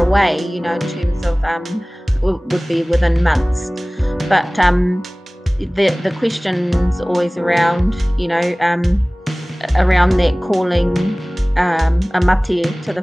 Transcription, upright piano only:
Already playing: F#3 B3
0.00 D4 F#4
0.59 F#3 B3 D4
0.64 B4
3.35 F#3 B3 D4 F#4
3.98 F#3 B3 D4
4.03 B4
6.72 F#3 A#3 C#4 F#4
7.37 F#3 A#3 C#4
7.41 A#4
10.09 F#3 A#3 C#4 F#4
10.73 F#3 A#3 C#4
10.78 A#4

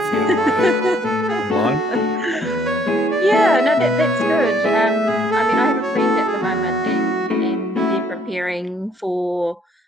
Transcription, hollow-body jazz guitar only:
0.13 A3 D4 F#4 A4
0.58 A3 D4 F#4 A4
1.04 A2
1.50 A3 D4 F#4 A4
1.95 A3 D4 F#4 A4
2.42 E2
2.86 G#3 B3 E4 G#4
3.32 G#3 B3 E4 G#4
3.77 B2
4.19 G#3 B3 E4 G#4
4.64 G#3 B3 E4 G#4
5.08 A2
5.52 A3 C#4 E4 F#4
5.95 A3 C#4 E4 F#4
6.42 E2
6.86 A3 C#4 E4 F#4
7.30 A3 C#4 E4 F#4
7.76 A3 C#4 E4 F#4

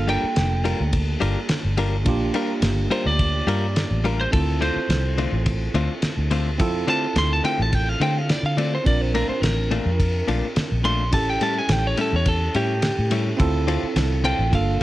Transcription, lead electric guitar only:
0.09 G5
2.92 C5
3.07 D5
4.21 C5
4.33 A4
4.62 C5
6.90 A5
7.18 C6
7.33 A5
7.45 G5
7.62 A5
7.75 G5
7.89 F5
8.02 G5
8.18 F5
8.31 D5
8.46 F5
8.58 D5
8.75 C5
8.87 D5
9.01 C5
9.15 A#4
9.29 C5
9.42 A#4
10.85 C6
11.14 A5
11.30 G5
11.43 A5
11.58 G#5
11.72 G5
11.87 C#5
12.01 A4
12.16 C#5
12.28 A4
12.56 G4
14.25 G5
14.55 F5

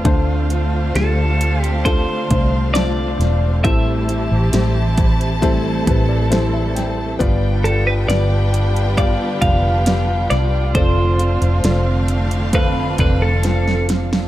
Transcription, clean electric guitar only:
0.96 A4
1.62 G4
1.85 C5
2.74 D5
3.64 E5
7.64 A4
7.87 B4
8.09 D5
8.98 D5
9.42 F5
10.30 D5
10.75 C5
12.55 B4
13.00 B4
13.22 A4

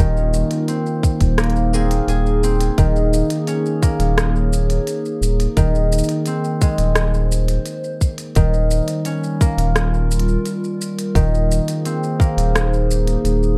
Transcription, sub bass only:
0.00 D#1
1.21 D#1
2.08 D#1
2.78 D#1
3.99 D#1
5.21 D#1
5.57 D#1
6.78 D#1
8.36 D#1
9.57 D#1
11.15 D#1
12.37 D#1
13.24 D#1

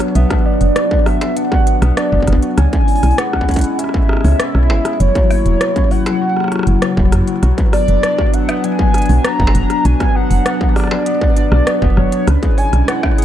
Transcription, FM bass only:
0.15 B1
0.61 F#1
1.82 B1
2.12 F#1
2.27 F#1
2.58 C#2
3.03 B1
4.24 C#2
4.55 B1
4.70 G#1
5.00 F#1
5.46 E1
6.67 F#1
6.97 E1
7.12 F#2
7.43 B1
7.88 F#1
9.09 B1
9.40 F#1
9.55 F#1
9.85 B1
10.31 F#1
11.52 B1
11.82 F#1
11.97 F#1
12.28 C#2
12.73 B1

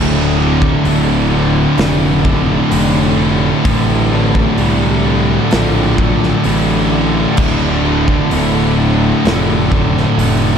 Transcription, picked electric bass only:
Already playing: D1
0.84 D1
1.78 F1
2.71 F1
3.65 A1
4.58 C2
5.52 A#1
6.45 A1
7.38 D1
8.32 D1
9.25 F1
10.17 F1

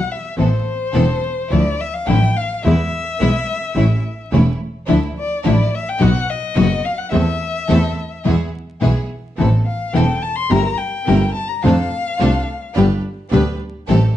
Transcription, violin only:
Already playing: F#5
0.11 E5
0.40 C5
1.52 D5
1.80 E5
1.94 F5
2.07 G5
2.37 F5
2.63 E5
5.19 D5
5.47 D5
5.75 E5
5.89 G5
6.02 F#5
6.30 D#5
6.85 F5
6.98 F#5
7.12 E5
9.66 F5
9.94 G5
10.23 A5
10.36 C6
10.51 A#5
10.78 G5
11.35 A5
11.48 A#5
11.63 F5

